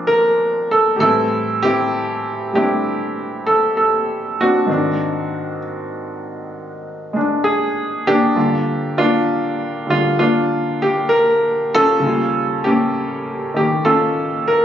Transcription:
Already playing: A#2 F3 G#3 A#3 C4 D4
0.07 A#4
0.71 A4
0.96 A2 E3 G4 A4
1.01 G3 C4 E4
1.63 C4 E4 G4
2.52 G3 A3 D4 G4
2.57 C4 E4
3.47 A4
3.77 A4
4.41 C4 D4 F#4
4.66 G#2 D#3 C4
4.71 D4
7.13 G#3 D4
7.44 G#4
8.07 A#3 D4 G4
8.35 G2 D3 A#3 F4
8.98 A#3 D4 F4
9.87 D3 G3 F4
10.19 A#3 D4 F4
10.82 G4
11.09 A#4
11.75 C#4 F4 A4
11.97 D#2 C#3
12.04 G3 F4
12.64 A#3 C#4 G4
13.54 D#3 A#3 G4
13.85 C#4 F4 A4
14.48 A#4

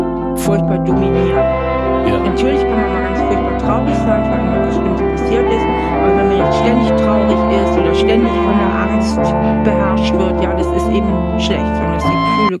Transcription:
Already playing: A1 A2 C4 E4 A4 E5
0.00 F4
0.22 C4
0.45 E3
0.68 C4
0.90 C2 C4 G4
1.13 B4
1.36 E4 E5
1.60 B4
1.83 F4 G4
2.05 F4
2.28 B3 G4
2.50 B3
2.73 E4 G4
2.96 B3
3.18 G2 F4
3.41 B3
3.63 C2 A3 E4
3.86 G2
4.09 E5
4.31 B3
4.53 G4
4.75 F4
4.97 E3 G4
5.21 B3
5.45 G4 A4
5.68 B3
5.92 G2 G4
6.16 B3
6.39 D2 A3 F4
6.63 A3
6.86 E4 C5
7.08 A3
7.31 F4
7.53 E4
7.77 G3 F4 G4
7.99 A3
8.22 F4
8.46 A3
8.70 A2 E4
8.94 A3
9.17 D2 F3 D4
9.41 A2
9.66 C5
9.89 A3
10.13 F4
10.37 E4
10.60 F4
10.85 A3
11.08 F3 E4
11.32 A3
11.56 A2 D4
11.80 A3
12.04 A1 E4 C6
12.27 A3

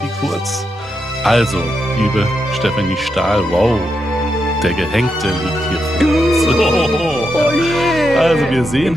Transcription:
Already playing: G2 G4 D5 G5
0.40 B4
0.81 C2 C3 C5 E5 E6
1.56 D5 D6
1.92 C5 C6
2.46 D5 D6
2.63 B4 B5
2.79 C5
2.84 C6
2.98 D2 D3 B4 B5
3.66 A4 A5
4.00 A4 B4 A5
4.34 A4
4.71 F#4
5.05 D#2 D#3 F#5 F#6
5.22 G5 G6
5.39 E5 E6
5.56 F#5 F#6
5.73 E5 E6
6.08 B4 D#5 D#6
6.41 A4
6.74 C5
7.08 E1 E2 B4 D5 D6
7.78 B4 B5
8.12 G4 G5

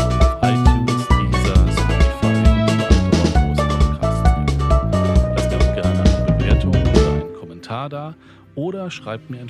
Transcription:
Already playing: B1 E5
0.10 F#4 B4 D5, closed hi-hat
0.20 E5, kick, cross-stick, closed hi-hat
0.43 B2 F#4 B4 D5 F#5, closed hi-hat
0.55 closed hi-hat
0.65 A5, kick, closed hi-hat
0.87 F#4 B4 D5, cross-stick, closed hi-hat
0.98 F#4 B4 D5, closed hi-hat
1.10 B1 B5, kick, closed hi-hat
1.32 F#4 B4 D5 C#6, closed hi-hat
1.45 cross-stick, closed hi-hat
1.55 A1, kick, closed hi-hat
1.67 E4 A4 C#5
1.77 A1 B3 B4, cross-stick, closed hi-hat
1.89 D4 E4 A4 C#5 D5, closed hi-hat
2.00 C#4 C#5, kick, cross-stick, closed hi-hat
2.22 A2 E4 A4 C#5, closed hi-hat
2.34 closed hi-hat
2.43 E4 E5, kick, closed hi-hat
2.67 E4 A4 C#5, cross-stick, closed hi-hat
2.78 E4 A4 C#5, closed hi-hat
2.89 F#2 C#4 C#5, kick, snare
3.12 E2 E4 A4 C#5, snare
3.24 snare
3.35 D2 F#5, kick, closed hi-hat
3.57 F#4 A4 D5, cross-stick, closed hi-hat
3.69 F#4 A4 D5, cross-stick, closed hi-hat
3.80 kick, cross-stick, closed hi-hat
4.02 A1 F#4 A4 D5 E5, closed hi-hat
4.15 closed hi-hat
4.25 F#5, kick, closed hi-hat
4.36 D2
4.47 C#2, cross-stick, closed hi-hat
4.59 F#4 A4 D5, closed hi-hat
4.70 E5, kick, closed hi-hat
4.82 A1
4.92 F#2 F#4 A4 D5 D#5, closed hi-hat
5.02 F#4 A4 D5 D#5, closed hi-hat
5.09 D#5
5.15 B1 D#5, kick, closed hi-hat
5.23 D#5
5.30 D#5
5.37 D#4 F#4 B4 D#5, cross-stick, closed hi-hat
5.45 D#5
5.49 D#4 F#4 B4 D#5, closed hi-hat
5.60 D#5, kick, cross-stick, closed hi-hat
5.68 D#5
5.76 D#5
5.83 F#2 D#4 F#4 B4 D#5, closed hi-hat
5.91 D#5, closed hi-hat
5.99 D#5
6.05 D#5, kick, snare
6.13 D#5
6.18 B1 D#5
6.28 A1 D#5, high tom
6.40 D#4 F#4 C#5, high tom
6.50 kick, mid tom
6.63 F#2
6.73 B1 D#4 F#4 B4, floor tom
6.85 D#4 F#4 B4, floor tom
6.96 D2 A3 D4 F#4 A4, kick, snare

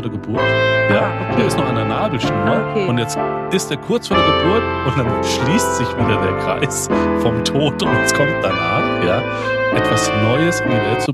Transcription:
Already playing: G1 G2 G3 B3 D4 D#4 E4 B4
0.35 A1 A2 A3 C4 E4 G4 C5 B5
1.00 C4 C#4 A4
1.29 A1 A2 C#3 A3 F4 G4 C5
2.22 D2 D3 A3 C4 D4 F4 C5 E5
2.87 C4 F4 A4
3.16 A3 D4 F4 G4 E5
4.10 F1 F2 F3 G3 C4 E4 G4 G#4 A4 D5
4.19 A4
4.44 E4 A4 C5
5.04 F3 G3 C4 E4 G#4 A4
5.13 A4
5.38 E4 G4 B4
5.97 G1 G2 G3 B3 D4 F4 A4 D5
6.04 C4
6.90 E2 E3 G#3 B3 D4 E4 B4
7.83 A1 A2 A3 B3 E4 G4 C5 B5
7.91 C4
8.49 G4 B4 D5
8.77 A3 B3 E4 G4 D5
8.85 C4
9.11 D5
9.42 C5
9.72 A1 A2 A3 D4 D#4 F#4 C5 D#5
10.04 D5
10.35 C5
10.64 D3 A3 D#4 F#4 C5
10.68 D#4

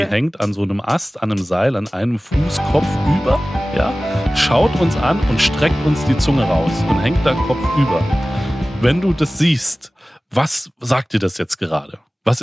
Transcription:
0.42 closed hi-hat
0.90 closed hi-hat
1.37 closed hi-hat
1.86 closed hi-hat
2.32 G1 G3 B3 D4 B4, kick, floor tom
2.55 B3 D4 B4 G5
2.70 floor tom
2.80 G3 B3 D4 B4, snare
2.94 mid tom
3.06 A5, floor tom
3.28 G1 G3 B3 D4 B4 B5, kick
3.51 B3 D4 B4 G5, floor tom
3.75 G3 B3 D4 B4, floor tom
4.01 B3 D4 B4 E5
4.15 mid tom
4.25 D2 D3 D4 F#4 A4 F#5, kick, floor tom
4.49 D4 F#4 A4
4.62 floor tom
4.72 D3 D4 F#4 A4, snare
4.86 mid tom
4.98 floor tom
5.21 D2 D3 D4 F#4 A4, kick
5.46 D4 F#4 A4, floor tom
5.69 D3 D4 F#4 A4, floor tom
5.93 D4 F#4 A4
6.07 mid tom
6.17 A1 A2 E3 C4 E4 A4, kick, floor tom
6.41 C4 E4 A4 G5
6.55 floor tom
6.64 E3 C4 E4 A4, snare
6.79 mid tom
6.89 A5, floor tom
7.14 A1 A2 E3 C4 E4 A4, kick
7.37 E4 A4 B5, floor tom
7.42 C4
7.62 E3 C4 E4 A4 C6, floor tom
7.87 C4 E4 A4 A5
8.01 mid tom
8.10 C2 C3 G3 C4 D#4 G5, kick, floor tom
8.14 G4
8.36 C4 D#4 G4, mid tom
8.50 floor tom
8.60 G3 C4 D#4 G4, kick, snare
8.74 mid tom
8.87 floor tom
9.09 C2 C3 G3 C4 D#4 G4, kick
9.33 C4 D#4 G4, floor tom
9.57 G3 C4 D#4 G4, snare, floor tom
9.82 C4 D#4 G4

